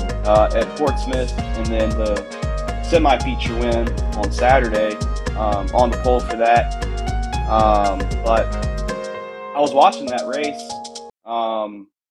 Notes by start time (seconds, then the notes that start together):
Already playing: G#3 F#4 A#4 C5 F5
0.09 G#1 D#5, cross-stick, low bongo, shaker
0.23 G#3 F#4 A#4 D#5, shaker
0.35 D#5, kick, low conga, shaker
0.51 shaker
0.60 G#3 F#4 A#4 D5, cross-stick, low bongo, shaker
0.70 D#5
0.77 shaker
0.87 G#5, kick, high bongo, shaker
1.02 shaker
1.13 G#1, cross-stick, open hi-hat, high bongo, low conga, shaker
1.28 shaker
1.38 A#1 A#3 G#4 C5 C#5 F5, kick, low conga, shaker
1.54 shaker
1.65 kick, shaker
1.80 A#1 D#5, cross-stick, low bongo, shaker
1.91 kick, high bongo, shaker
2.06 low bongo, shaker
2.16 C#5, cross-stick, shaker
2.30 A#3 G#4 C5 D#5, shaker
2.43 D#5, kick, low conga, shaker
2.58 shaker
2.67 G#1 A#3 G#4 C5 C#5 F5, cross-stick, low bongo, shaker
2.84 shaker
2.94 G#1, kick, high bongo, shaker
3.09 shaker
3.20 A#1 G#5, high bongo, low conga, shaker
3.45 A#1 A#3 G#4 C5 D#5, kick, low conga, shaker
3.61 shaker
3.72 kick, shaker
3.87 A#1, cross-stick, low bongo, shaker
3.98 kick, high bongo, shaker
4.12 low bongo, shaker
4.23 A#1, cross-stick, shaker
4.37 A#3 G#4 C5 D#5, cross-stick, shaker
4.49 kick, low conga, shaker
4.64 shaker
4.74 A#3 G#4 C5 D#5, cross-stick, low bongo, shaker
4.90 shaker
5.01 kick, high bongo, shaker
5.16 shaker
5.26 A#1 A#3 F#4 G#4 F5, cross-stick, high bongo, low conga, shaker
5.52 A#1 C#5, kick, low conga, shaker
5.68 shaker
5.79 kick, shaker
5.92 A#1 D#5, cross-stick, low bongo, shaker
6.04 kick, high bongo, shaker
6.19 low bongo, shaker
6.29 F5, cross-stick, shaker
6.44 A#3 F#4 G#4 F#5, shaker
6.55 F5, kick, low conga, shaker
6.71 shaker
6.81 G#1 A#3 F#4 G#4 F5, cross-stick, low bongo, shaker
6.97 shaker
7.07 G#1 F#5, kick, high bongo, shaker
7.23 shaker
7.33 A#1 G#5, high bongo, low conga, shaker
7.58 G#1 G#3 F#4 A#4 C5, kick, low conga, shaker
7.74 shaker
7.84 F5, shaker
8.00 G#1, cross-stick, low bongo, shaker
8.11 kick, high bongo, shaker
8.26 low bongo, shaker
8.37 G#1 D#5, cross-stick, shaker
8.51 G#3 F#4 A#4 C5, shaker
8.62 D#5, kick, low conga, shaker
8.78 high bongo, shaker
8.88 G#3 F#4 A#4 C5, cross-stick, low bongo, shaker
9.04 shaker
9.14 C5
9.63 A#3 G#4 C#5, shaker
9.68 A#4 C#5
9.82 shaker
9.93 shaker
10.07 D#5, shaker
10.18 shaker
10.33 shaker
10.43 F5, shaker
10.59 shaker
10.69 G#5, shaker
10.85 shaker
10.96 shaker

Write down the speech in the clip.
uh, at Portsmouth, and then the semi-feature win on Saturday um, on the pole for that. Um, but I was watching that race, um,